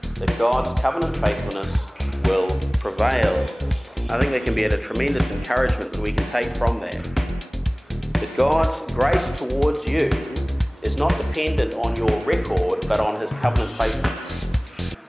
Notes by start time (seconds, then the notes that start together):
0.03 D#1, closed hi-hat
0.16 D#1, closed hi-hat
0.28 kick, snare, closed hi-hat
0.40 closed hi-hat
0.53 F1, closed hi-hat
0.65 F1, closed hi-hat
0.77 kick, closed hi-hat
1.02 F1, closed hi-hat
1.14 F1, snare, closed hi-hat
1.26 kick, snare, closed hi-hat
1.39 F1, closed hi-hat
1.51 closed hi-hat
1.63 F1, closed hi-hat
1.75 kick, closed hi-hat
1.88 closed hi-hat
2.00 C#2, closed hi-hat
2.12 C#2, closed hi-hat
2.24 kick, snare, closed hi-hat
2.37 closed hi-hat
2.49 C#2, closed hi-hat
2.62 C#2, closed hi-hat
2.74 kick, closed hi-hat
2.98 C#2, closed hi-hat
3.11 C#2, closed hi-hat
3.23 kick, snare, closed hi-hat
3.35 C#2, closed hi-hat
3.48 closed hi-hat
3.60 C#2, closed hi-hat
3.71 kick, closed hi-hat
3.85 closed hi-hat
3.97 A#1, closed hi-hat
4.09 G#1, closed hi-hat
4.21 kick, snare, closed hi-hat
4.34 closed hi-hat
4.46 A#1, closed hi-hat
4.58 A#1, closed hi-hat
4.71 kick, closed hi-hat
4.95 A#1, closed hi-hat
5.07 A#1, snare, closed hi-hat
5.20 kick, snare, closed hi-hat
5.32 F1, closed hi-hat
5.44 closed hi-hat
5.57 F1, closed hi-hat
5.69 kick, closed hi-hat
5.81 closed hi-hat
5.93 F1, closed hi-hat
6.06 F1, closed hi-hat
6.18 kick, snare, closed hi-hat
6.30 closed hi-hat
6.43 F1, closed hi-hat
6.55 F1, closed hi-hat
6.67 kick, closed hi-hat
6.92 F1, closed hi-hat
7.04 F1, closed hi-hat
7.17 kick, snare, closed hi-hat
7.29 F1, closed hi-hat
7.41 closed hi-hat
7.53 F1, closed hi-hat
7.66 kick, closed hi-hat
7.78 closed hi-hat
7.90 D#1, closed hi-hat
8.03 D#1, closed hi-hat
8.15 kick, snare, closed hi-hat
8.27 closed hi-hat
8.39 F1, closed hi-hat
8.52 F1, closed hi-hat
8.63 kick, closed hi-hat
8.89 F1, closed hi-hat
9.01 F1, snare, closed hi-hat
9.13 kick, snare, closed hi-hat
9.25 F1, closed hi-hat
9.38 closed hi-hat
9.50 F1, closed hi-hat
9.62 kick, closed hi-hat
9.75 closed hi-hat
9.87 C#2, closed hi-hat
9.99 C#2, closed hi-hat
10.11 kick, snare, closed hi-hat
10.24 closed hi-hat
10.36 C#2, closed hi-hat
10.48 C#2, closed hi-hat
10.60 kick, closed hi-hat
10.85 C#2, closed hi-hat
10.98 C#2, closed hi-hat
11.10 kick, snare, closed hi-hat
11.22 C#2, closed hi-hat
11.34 closed hi-hat
11.47 C#2, closed hi-hat
11.58 kick, closed hi-hat
11.71 closed hi-hat
11.84 A#1, closed hi-hat
11.96 G#1, closed hi-hat
12.08 kick, snare, closed hi-hat
12.20 closed hi-hat
12.32 A#1, kick, closed hi-hat
12.45 A#1, closed hi-hat
12.57 kick, closed hi-hat
12.70 closed hi-hat
12.82 D#1, closed hi-hat
12.94 D#1, snare, closed hi-hat
13.31 high tom
13.43 mid tom
13.56 kick, closed hi-hat, crash, cabasa
13.68 cabasa
13.80 F1, open hi-hat
13.93 F1, closed hi-hat, cabasa
14.04 kick, snare, clap, closed hi-hat, cabasa
14.17 closed hi-hat, cabasa
14.30 F1, open hi-hat
14.42 F1, closed hi-hat, cabasa
14.54 kick, closed hi-hat, cabasa
14.67 closed hi-hat, cabasa
14.79 F1, open hi-hat
14.91 F1, closed hi-hat, cabasa